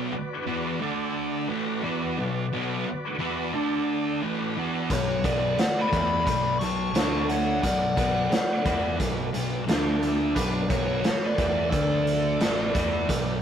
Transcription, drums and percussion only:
4.90 kick, closed hi-hat
5.24 kick, closed hi-hat
5.59 snare, closed hi-hat
5.93 kick, closed hi-hat
6.27 kick, closed hi-hat
6.61 closed hi-hat
6.95 snare, closed hi-hat
7.29 closed hi-hat
7.63 kick, closed hi-hat
7.97 kick, closed hi-hat
8.32 snare, closed hi-hat
8.65 kick, closed hi-hat
9.00 kick, closed hi-hat
9.34 closed hi-hat
9.68 snare, closed hi-hat
10.03 closed hi-hat
10.36 kick, closed hi-hat
10.70 kick, closed hi-hat
11.04 snare, closed hi-hat
11.38 kick, closed hi-hat
11.72 kick, closed hi-hat
12.07 closed hi-hat
12.40 snare, closed hi-hat
12.75 kick, closed hi-hat
13.09 kick, closed hi-hat

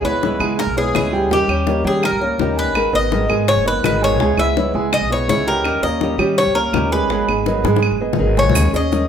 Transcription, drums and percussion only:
0.05 high bongo
0.23 high bongo
0.40 high bongo, claves
0.59 high bongo
0.77 high bongo
0.95 high bongo, low bongo, claves
1.31 high bongo
1.49 high bongo, claves
1.67 high bongo
2.03 high bongo, claves
2.21 high bongo
2.39 high bongo, low bongo
2.58 high bongo
2.75 high bongo, claves
2.94 high bongo
3.12 high bongo
3.30 high bongo, claves
3.48 high bongo
3.66 high bongo
3.84 high bongo, low bongo, claves
4.20 high bongo
4.38 high bongo, claves
4.57 high bongo
4.93 high bongo, claves
5.11 high bongo
5.29 high bongo, low bongo
5.48 high bongo
5.64 high bongo, claves
5.83 high bongo
6.01 high bongo
6.19 high bongo, claves
6.38 high bongo
6.56 high bongo
6.73 high bongo, low bongo, claves
7.10 high bongo
7.29 high bongo, claves
7.46 high bongo
7.65 high bongo
7.76 high bongo
7.83 claves
8.13 low bongo
8.37 low bongo
8.49 low bongo
8.55 high bongo, claves, maracas
8.74 high bongo, maracas
8.92 high bongo, maracas

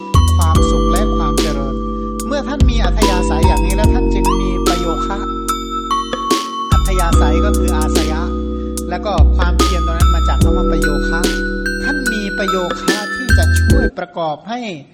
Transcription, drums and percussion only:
0.14 kick, closed hi-hat
0.28 closed hi-hat
0.41 closed hi-hat
0.55 kick, closed hi-hat
0.96 closed hi-hat
1.38 snare, closed hi-hat
2.20 closed hi-hat
2.60 kick
2.84 cross-stick
3.02 snare, closed hi-hat
3.43 kick, closed hi-hat
3.57 closed hi-hat
3.70 closed hi-hat
3.84 kick, closed hi-hat
4.25 closed hi-hat
4.66 snare, closed hi-hat
5.48 closed hi-hat
6.13 cross-stick
6.31 snare, closed hi-hat
6.72 kick, closed hi-hat
6.85 closed hi-hat
6.99 closed hi-hat
7.13 kick, closed hi-hat
7.54 closed hi-hat
7.68 closed hi-hat
7.81 closed hi-hat
7.95 snare, closed hi-hat
8.77 closed hi-hat
9.18 kick
9.42 cross-stick
9.59 snare, closed hi-hat
10.00 kick, closed hi-hat
10.41 kick, closed hi-hat
10.82 closed hi-hat
11.24 snare, closed hi-hat
12.06 closed hi-hat
12.71 cross-stick
12.88 snare, closed hi-hat
13.29 kick, closed hi-hat
13.43 closed hi-hat
13.56 closed hi-hat
13.70 kick, closed hi-hat

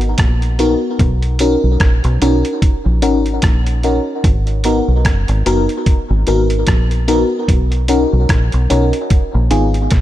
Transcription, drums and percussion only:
0.01 closed hi-hat
0.18 kick, cross-stick, closed hi-hat
0.42 closed hi-hat
0.59 closed hi-hat
0.99 kick, closed hi-hat
1.22 closed hi-hat
1.39 closed hi-hat
1.80 kick, cross-stick, closed hi-hat
2.04 closed hi-hat
2.22 closed hi-hat
2.45 closed hi-hat
2.62 kick, closed hi-hat
3.02 closed hi-hat
3.26 closed hi-hat
3.42 kick, cross-stick, closed hi-hat
3.67 closed hi-hat
3.83 closed hi-hat
4.24 kick, closed hi-hat
4.47 closed hi-hat
4.64 closed hi-hat
5.05 kick, cross-stick, closed hi-hat
5.28 closed hi-hat
5.46 closed hi-hat
5.69 closed hi-hat
5.86 kick, closed hi-hat
6.27 closed hi-hat
6.50 closed hi-hat
6.67 kick, cross-stick, closed hi-hat
6.91 closed hi-hat
7.08 closed hi-hat
7.48 kick, closed hi-hat
7.72 closed hi-hat
7.88 closed hi-hat
8.29 kick, cross-stick, closed hi-hat
8.52 closed hi-hat
8.70 closed hi-hat
8.93 closed hi-hat
9.10 kick, closed hi-hat
9.51 closed hi-hat
9.74 closed hi-hat
9.91 kick, snare, closed hi-hat

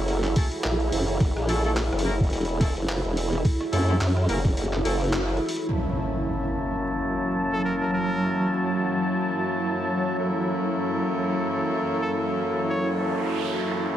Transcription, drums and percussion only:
0.08 open hi-hat
0.24 clap, open hi-hat
0.36 kick, open hi-hat
0.52 open hi-hat
0.64 clap, open hi-hat
0.80 open hi-hat
0.92 open hi-hat
1.08 open hi-hat
1.20 kick, open hi-hat
1.37 cross-stick
1.49 open hi-hat
1.64 open hi-hat
1.77 clap, open hi-hat
1.93 cross-stick, open hi-hat
1.99 open hi-hat
2.20 kick, open hi-hat
2.24 open hi-hat
2.27 open hi-hat
2.30 open hi-hat
2.33 open hi-hat
2.37 open hi-hat
2.41 open hi-hat
2.45 open hi-hat
2.49 open hi-hat
2.61 kick, open hi-hat
2.77 open hi-hat
2.89 clap, open hi-hat
3.05 open hi-hat
3.17 open hi-hat
3.33 open hi-hat
3.45 kick, open hi-hat
3.61 cross-stick, open hi-hat
3.73 open hi-hat
3.89 open hi-hat
4.01 clap, open hi-hat
4.17 cross-stick, open hi-hat
4.29 open hi-hat
4.45 kick, open hi-hat
4.57 open hi-hat
4.65 open hi-hat
4.73 clap
4.85 open hi-hat
5.01 open hi-hat
5.04 open hi-hat
5.09 open hi-hat
5.13 clap, open hi-hat
5.19 open hi-hat
5.23 open hi-hat
5.29 open hi-hat
5.37 open hi-hat
5.46 open hi-hat
5.49 open hi-hat
5.56 open hi-hat

